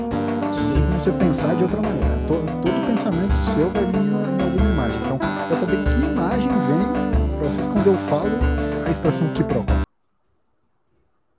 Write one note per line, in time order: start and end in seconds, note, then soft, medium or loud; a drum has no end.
0.00 0.41 A#3 medium
0.11 0.72 G2 medium
0.11 0.53 G2 medium
0.11 0.54 F3 medium
0.11 0.54 A#3 medium
0.11 0.55 D4 medium
0.11 pandeiro medium
0.11 maracas medium
0.11 surdo medium
0.28 pandeiro soft
0.28 tamborim medium
0.28 maracas soft
0.42 1.03 D4 loud
0.42 pandeiro medium
0.42 tamborim medium
0.42 maracas medium
0.55 0.72 D3 medium
0.55 0.84 F3 medium
0.55 0.85 A#3 medium
0.55 0.85 D4 medium
0.55 pandeiro medium
0.55 maracas medium
0.55 surdo soft
0.74 1.36 D3 soft
0.74 1.16 D3 medium
0.74 pandeiro medium
0.74 maracas medium
0.74 surdo loud
0.91 1.18 F3 medium
0.91 1.18 A#3 medium
0.91 1.18 D4 medium
0.91 pandeiro soft
0.91 tamborim medium
0.91 maracas soft
1.05 1.41 C4 medium
1.05 pandeiro medium
1.19 1.35 F2 medium
1.19 1.80 E3 medium
1.19 1.80 B3 medium
1.19 1.81 D4 medium
1.19 pandeiro medium
1.19 tamborim medium
1.19 maracas medium
1.19 surdo soft
1.38 1.99 G#2 soft
1.38 1.80 G#2 medium
1.38 1.69 B3 medium
1.38 pandeiro medium
1.38 tamborim medium
1.38 maracas medium
1.38 surdo medium
1.55 pandeiro soft
1.55 maracas soft
1.68 2.06 G#3 medium
1.68 pandeiro medium
1.68 surdo soft
1.83 1.98 B2 medium
1.83 2.29 E3 medium
1.83 2.29 B3 medium
1.83 2.29 D4 medium
1.83 pandeiro medium
1.83 tamborim medium
1.83 maracas medium
1.83 surdo soft
2.02 2.63 G#2 medium
2.02 2.34 B2 medium
2.02 2.19 A3 medium
2.02 pandeiro medium
2.02 tamborim medium
2.02 maracas medium
2.02 surdo medium
2.19 2.50 G#3 medium
2.19 pandeiro soft
2.19 maracas soft
2.19 surdo soft
2.31 2.60 E3 medium
2.31 2.60 B3 medium
2.31 2.61 D4 medium
2.31 pandeiro medium
2.31 maracas medium
2.48 2.69 B3 medium
2.48 pandeiro medium
2.48 tamborim medium
2.48 maracas medium
2.66 3.07 C3 loud
2.66 3.27 C3 medium
2.66 3.10 G3 medium
2.66 3.10 A#3 medium
2.66 2.85 E4 loud
2.66 3.10 E4 medium
2.66 pandeiro medium
2.66 maracas medium
2.66 surdo medium
2.83 3.15 D4 medium
2.83 pandeiro soft
2.83 tamborim medium
2.83 maracas soft
2.97 pandeiro medium
2.97 tamborim medium
2.97 maracas medium
3.11 3.26 G2 medium
3.11 3.40 G3 medium
3.11 3.40 A#3 medium
3.11 3.40 E4 medium
3.11 pandeiro soft
3.11 maracas medium
3.11 surdo soft
3.29 3.71 G2 loud
3.29 3.91 G2 medium
3.29 pandeiro medium
3.29 maracas medium
3.29 surdo medium
3.47 3.74 G3 medium
3.47 3.61 A3 medium
3.47 3.74 A#3 medium
3.47 3.74 E4 medium
3.47 pandeiro soft
3.47 tamborim medium
3.47 maracas soft
3.60 pandeiro medium
3.60 maracas medium
3.75 3.90 A2 medium
3.75 4.36 A3 medium
3.75 3.92 A#3 medium
3.75 4.37 C4 medium
3.75 4.37 F#4 medium
3.75 pandeiro medium
3.75 tamborim medium
3.75 maracas medium
3.75 surdo soft
3.93 4.35 D3 medium
3.93 4.55 D3 soft
3.93 4.01 A3 medium
3.93 pandeiro medium
3.93 tamborim medium
3.93 maracas medium
3.93 surdo medium
4.11 4.25 B3 medium
4.11 pandeiro soft
4.11 maracas soft
4.24 4.56 C4 medium
4.24 pandeiro medium
4.38 4.54 A2 medium
4.38 4.84 A3 medium
4.38 4.84 C4 medium
4.38 4.84 F#4 medium
4.38 pandeiro medium
4.38 tamborim medium
4.38 maracas medium
4.38 surdo soft
4.58 5.13 A2 loud
4.58 4.76 A3 medium
4.58 pandeiro medium
4.58 tamborim medium
4.58 maracas medium
4.58 surdo loud
4.74 5.01 G3 medium
4.74 pandeiro soft
4.74 maracas soft
4.74 surdo soft
4.89 5.17 A3 medium
4.89 5.17 C4 medium
4.89 5.17 F#4 medium
4.89 pandeiro medium
4.89 maracas medium
5.02 5.10 B3 medium
5.02 pandeiro medium
5.02 tamborim medium
5.02 maracas medium
5.20 5.63 G2 loud
5.20 5.83 G2 medium
5.20 5.65 G3 soft
5.20 5.66 B3 medium
5.20 5.66 D4 medium
5.20 5.28 E4 loud
5.20 pandeiro medium
5.20 maracas medium
5.20 surdo medium
5.36 5.44 D4 medium
5.36 pandeiro soft
5.36 tamborim medium
5.36 maracas soft
5.50 5.66 B3 medium
5.50 pandeiro medium
5.50 tamborim medium
5.64 5.82 D3 loud
5.64 5.96 G3 medium
5.64 5.84 A3 medium
5.64 5.96 B3 medium
5.64 5.96 D4 medium
5.64 pandeiro medium
5.64 maracas medium
5.64 surdo soft
5.82 6.27 D3 medium
5.82 6.47 D3 medium
5.82 6.16 G3 medium
5.82 pandeiro medium
5.82 maracas medium
5.82 surdo medium
6.01 6.29 G3 medium
6.01 6.29 B3 medium
6.01 6.29 D4 medium
6.01 pandeiro soft
6.01 tamborim medium
6.01 maracas soft
6.15 6.29 B3 medium
6.15 pandeiro medium
6.15 maracas medium
6.29 6.46 G2 medium
6.29 6.43 G3 medium
6.29 7.14 B3 loud
6.29 6.43 B3 medium
6.29 6.43 D4 medium
6.29 pandeiro medium
6.29 tamborim medium
6.29 maracas medium
6.29 surdo soft
6.49 7.11 G2 soft
6.49 6.91 G2 medium
6.49 6.93 G3 soft
6.49 6.93 B3 soft
6.49 6.93 D4 medium
6.49 pandeiro medium
6.49 tamborim medium
6.49 maracas medium
6.49 surdo medium
6.67 pandeiro soft
6.67 maracas soft
6.80 pandeiro medium
6.80 maracas medium
6.80 surdo soft
6.94 7.10 D3 medium
6.94 7.39 G3 medium
6.94 7.39 B3 medium
6.94 7.39 D4 medium
6.94 pandeiro medium
6.94 tamborim medium
6.94 maracas medium
6.94 surdo soft
7.12 7.43 F2 medium
7.12 7.74 D3 soft
7.12 7.28 A3 medium
7.12 pandeiro medium
7.12 tamborim medium
7.12 maracas medium
7.12 surdo loud
7.29 7.59 G3 medium
7.29 pandeiro soft
7.29 maracas soft
7.29 surdo soft
7.44 7.74 G2 medium
7.44 7.72 G3 medium
7.44 7.72 B3 medium
7.44 7.72 D4 medium
7.44 pandeiro medium
7.44 maracas medium
7.57 7.75 B3 medium
7.57 pandeiro medium
7.57 tamborim medium
7.57 maracas medium
7.76 8.38 G2 medium
7.76 8.19 G2 medium
7.76 7.96 F3 medium
7.76 7.96 B3 medium
7.76 7.97 D4 medium
7.76 7.83 E4 loud
7.76 pandeiro medium
7.76 maracas medium
7.76 surdo medium
7.94 8.24 D4 medium
7.94 pandeiro soft
7.94 tamborim medium
7.94 maracas soft
8.08 8.39 F3 medium
8.08 8.39 B3 medium
8.08 8.39 D4 medium
8.08 pandeiro medium
8.08 tamborim medium
8.08 maracas medium
8.22 8.38 D3 loud
8.22 8.58 B3 medium
8.22 pandeiro medium
8.22 maracas medium
8.22 surdo soft
8.40 9.02 D3 medium
8.40 8.83 D3 loud
8.40 pandeiro medium
8.40 maracas medium
8.40 surdo medium
8.56 9.01 F3 medium
8.56 8.85 A3 medium
8.56 9.01 B3 medium
8.56 9.01 D4 medium
8.56 pandeiro soft
8.56 tamborim medium
8.56 maracas soft
8.72 pandeiro medium
8.85 9.02 G2 medium
8.85 8.94 G3 medium
8.85 pandeiro medium
8.85 tamborim medium
8.85 maracas medium
8.85 surdo soft
9.03 9.66 C3 soft
9.03 9.47 C3 medium
9.03 9.22 F3 medium
9.03 9.35 G3 soft
9.03 9.35 B3 medium
9.03 9.36 E4 medium
9.03 pandeiro medium
9.03 tamborim medium
9.03 maracas medium
9.03 surdo medium
9.21 9.35 G3 medium
9.21 pandeiro soft
9.21 maracas soft
9.35 9.50 A3 medium
9.35 pandeiro medium
9.35 maracas medium
9.35 surdo soft
9.50 9.63 G3 medium
9.50 9.63 B3 medium
9.50 9.63 E4 medium
9.50 pandeiro medium
9.50 tamborim medium
9.50 maracas medium
9.50 surdo soft
9.68 9.84 G2 medium
9.68 9.84 G3 medium
9.68 9.77 G3 medium
9.68 9.84 B3 soft
9.68 9.84 E4 medium
9.68 pandeiro medium
9.68 tamborim medium
9.68 maracas medium
9.68 surdo loud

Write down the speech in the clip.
Não Sim. tem como você pensar de outra maneira. Todo, todo pensamento seu vai vir em, em alguma imagem. Então, quero saber que imagem vem para vocês quando eu falo a expressão quiprocó.